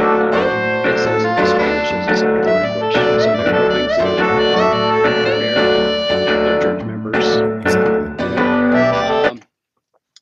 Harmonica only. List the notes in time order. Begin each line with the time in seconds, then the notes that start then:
0.36 C5
1.07 A4
1.24 F4
1.42 F4
1.59 G3 B3 D4
2.47 E5
2.65 D5
2.82 A4
2.99 D5
3.18 E5
3.35 D5
3.52 A4
3.70 D5
3.87 E5
4.04 D5
4.22 A4
4.39 D5
4.56 E5
4.73 D5
4.91 A4
5.07 D5
5.26 D5
8.75 E5
8.92 G4 B4 D5
9.10 A4
9.27 D5